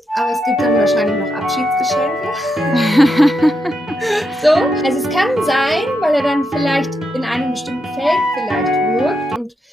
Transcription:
0.09 0.39 A5 loud
0.42 0.57 F#5 medium
0.57 2.61 D3 medium
0.57 2.05 F#4 medium
0.57 1.09 D5 medium
0.75 1.47 G#4 medium
1.07 2.75 D4 medium
1.07 1.40 E5 medium
1.41 1.90 A3 medium
1.41 1.91 F#5 medium
1.90 2.23 A3 medium
1.90 2.08 D5 medium
2.06 2.40 E5 medium
2.23 2.63 A3 medium
2.41 2.59 D5 medium
2.56 4.59 E3 medium
2.56 3.93 G#4 medium
2.56 2.90 C#5 medium
2.91 3.05 B4 medium
3.05 4.62 E4 medium
3.05 3.68 B4 medium
3.38 3.87 B3 medium
3.71 4.94 B4 medium
3.88 4.21 B3 medium
4.21 6.08 B3 medium
4.55 6.57 D3 medium
4.55 6.01 F#4 medium
4.72 5.42 G#4 medium
5.04 6.72 D4 medium
5.36 5.86 A3 medium
5.70 6.58 A4 medium
5.87 6.19 A3 medium
6.19 6.58 A3 medium
6.52 8.54 E3 medium
6.52 7.89 G#4 medium
6.69 8.01 A4 medium
7.01 8.58 E4 medium
7.34 7.83 B3 medium
7.67 8.90 B4 medium
7.84 8.16 B3 medium
8.02 8.35 B5 loud
8.17 9.36 B3 medium
8.34 8.50 G#5 medium
8.50 9.36 D3 medium
8.50 9.36 F#4 medium
8.50 9.01 F#5 medium
8.66 9.36 G#4 medium
8.99 9.36 D4 medium
8.99 9.33 G#5 medium
9.31 9.36 A3 medium
9.31 9.36 A5 medium

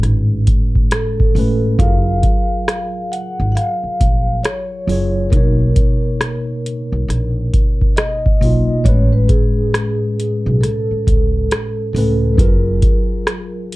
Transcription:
0.00 0.44 G#1 medium
0.00 1.35 A2 medium
0.00 1.81 G#3 medium
0.00 1.38 C#4 medium
0.00 1.82 G#4 medium
0.00 cross-stick soft
0.00 closed hi-hat medium
0.47 kick medium
0.47 closed hi-hat medium
0.76 kick medium
0.91 1.83 A4 medium
0.91 cross-stick loud
0.91 closed hi-hat medium
1.20 kick medium
1.35 1.62 A1 medium
1.35 1.70 A2 medium
1.35 1.71 A3 medium
1.35 1.72 C#4 medium
1.35 open hi-hat soft
1.39 1.73 B4 medium
1.78 2.21 F#1 loud
1.78 3.08 F#3 medium
1.78 3.09 F4 medium
1.78 3.10 G#4 medium
1.78 3.15 F5 loud
1.78 kick loud
1.78 closed hi-hat medium
1.83 3.10 A#4 medium
2.23 kick medium
2.23 closed hi-hat medium
2.68 cross-stick loud
2.68 closed hi-hat medium
3.12 3.51 F#5 loud
3.12 closed hi-hat medium
3.40 3.55 G#1 medium
3.52 4.40 F5 loud
3.52 3.56 F#5 medium
3.57 cross-stick soft
3.57 closed hi-hat medium
3.84 muted upright bass stroke soft
4.01 4.42 A#1 medium
4.01 kick medium
4.01 closed hi-hat medium
4.43 5.35 C#5 medium
4.43 cross-stick loud
4.43 closed hi-hat medium
4.87 5.29 F#1 medium
4.87 5.23 F#3 medium
4.87 5.24 F4 medium
4.87 5.25 G#4 medium
4.87 open hi-hat soft
4.92 5.25 C#5 medium
5.30 5.74 B1 loud
5.30 6.61 B2 medium
5.30 6.62 A#3 medium
5.30 8.04 A#4 medium
5.30 kick loud
5.30 closed hi-hat medium
5.35 6.63 D#4 medium
5.35 6.64 C#5 medium
5.76 kick medium
5.76 closed hi-hat medium
6.21 cross-stick loud
6.21 closed hi-hat medium
6.66 closed hi-hat medium
6.92 7.07 B1 medium
7.08 7.50 A#1 medium
7.08 cross-stick soft
7.08 closed hi-hat medium
7.54 kick medium
7.54 closed hi-hat medium
7.82 kick medium
7.96 8.88 D#5 loud
7.96 cross-stick loud
7.96 closed hi-hat medium
8.26 kick medium
8.41 8.68 B1 medium
8.41 8.76 B2 medium
8.41 8.77 A#3 medium
8.41 8.78 D#4 medium
8.41 open hi-hat soft
8.45 8.79 F4 medium
8.84 9.27 A1 loud
8.84 10.14 A2 medium
8.84 10.15 G#3 medium
8.84 8.95 B3 soft
8.84 9.11 C#5 medium
8.84 kick loud
8.84 closed hi-hat medium
8.89 10.16 B4 medium
8.94 10.19 C#4 medium
9.13 9.20 B4 medium
9.28 10.65 G#4 medium
9.28 kick loud
9.28 closed hi-hat medium
9.74 cross-stick loud
9.74 closed hi-hat medium
10.20 closed hi-hat medium
10.46 10.61 B1 medium
10.61 11.90 A4 medium
10.61 cross-stick soft
10.61 closed hi-hat medium
10.91 muted upright bass stroke soft
11.07 11.48 C#2 medium
11.07 kick medium
11.07 closed hi-hat medium
11.51 cross-stick loud
11.51 closed hi-hat medium
11.93 12.36 C#2 medium
11.93 12.29 A2 medium
11.93 12.30 A3 medium
11.93 12.31 C#4 medium
11.93 12.34 A4 medium
11.93 open hi-hat soft
11.98 12.31 B4 medium
12.34 13.66 F#3 medium
12.34 13.67 F4 medium
12.34 13.75 A#4 medium
12.34 12.39 B4 medium
12.38 12.80 F#1 medium
12.38 13.68 G#4 medium
12.38 13.68 A#4 medium
12.38 kick loud
12.38 closed hi-hat medium
12.82 kick loud
12.82 closed hi-hat medium
13.27 cross-stick loud
13.27 closed hi-hat medium

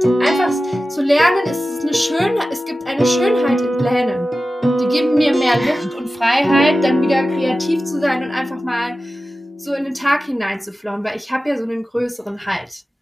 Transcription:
0.00 0.70 F#3 medium
0.00 1.46 F#4 medium
0.04 0.26 B3 medium
0.26 0.47 C#4 soft
0.48 3.00 C#4 soft
0.73 1.42 F#3 medium
1.19 1.92 A#4 soft
1.46 2.16 F#3 medium
1.46 2.96 E4 medium
1.93 2.96 A#4 medium
2.20 2.93 F#3 medium
2.99 3.73 C#3 medium
2.99 3.47 B3 medium
2.99 4.31 F4 medium
2.99 6.42 B4 medium
3.48 4.61 B3 medium
3.79 4.57 C#3 medium
4.32 5.16 F4 medium
4.62 5.45 C#3 medium
4.62 6.46 B3 medium
5.17 5.33 D#4 medium
5.33 6.46 F4 soft
5.53 6.40 C#3 medium
6.44 10.30 F#3 medium
6.49 10.30 C#4 medium
6.55 10.30 E4 medium
6.55 10.30 A#4 medium

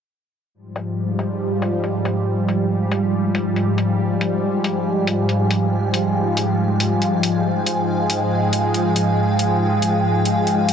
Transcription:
0.54 10.72 G#2 medium
0.54 10.72 F3 medium
0.54 7.41 G3 medium
0.54 10.72 G5 medium
0.60 10.72 F5 medium
0.76 10.72 G#5 medium
0.76 closed hi-hat medium
1.19 closed hi-hat medium
1.62 closed hi-hat medium
1.84 closed hi-hat soft
2.05 closed hi-hat medium
2.48 closed hi-hat medium
2.92 closed hi-hat medium
3.35 closed hi-hat medium
3.56 closed hi-hat soft
3.78 closed hi-hat medium
4.21 closed hi-hat medium
4.64 closed hi-hat medium
5.07 closed hi-hat medium
5.29 closed hi-hat soft
5.51 closed hi-hat medium
5.94 closed hi-hat medium
6.37 closed hi-hat medium
6.80 closed hi-hat medium
7.02 closed hi-hat soft
7.23 closed hi-hat medium
7.45 10.72 G#3 medium
7.66 closed hi-hat medium
8.10 closed hi-hat medium
8.53 closed hi-hat medium
8.74 closed hi-hat soft
8.96 closed hi-hat medium
9.39 closed hi-hat medium
9.82 closed hi-hat medium
10.25 closed hi-hat medium
10.47 closed hi-hat soft
10.69 closed hi-hat medium

